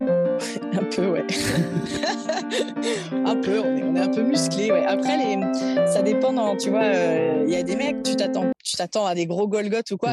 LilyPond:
\new Staff \with { instrumentName = "Nylon-string guitar" } { \time 4/4 \key f \major \tempo 4 = 85 << { c''8 bes'8 a'8 g'2 r8 | r8 bes'8 c''8 d''8 e''8 d''8 g''8 e''8 | d''8 c''8 bes'8 a'2 r8 | } \\ { f16 <bes d'>16 bes16 <bes d'>16 d'16 <bes d'>16 bes16 <bes d'>16 f16 <bes d'>16 d'16 <bes d'>16 bes16 <bes d'>16 d'16 <bes d'>16 | e16 <g c'>16 g16 <g c'>16 c'16 <g c'>16 g16 <g c'>16 e16 <g c'>16 c'16 <g c'>16 g16 <g c'>16 c'16 <g c'>16 | f16 <a c'>16 a16 <a c'>16 c'16 <a c'>16 a16 <a c'>16 c16 <a c'>16 c'16 <a c'>16 a16 <a c'>16 c'16 <a c'>16 | } >> }